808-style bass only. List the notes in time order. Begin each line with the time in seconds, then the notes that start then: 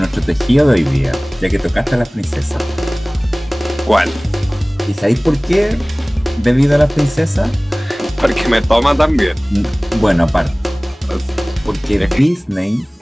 Already playing: G1
0.59 D2
1.32 D1
2.24 D2
2.78 A1
3.51 D2
4.25 G2
5.16 G1
5.71 D2
6.44 G1
7.17 G2
8.09 G1
8.64 C2
9.37 C2
9.92 G1
10.19 C2
11.01 C2
11.56 G1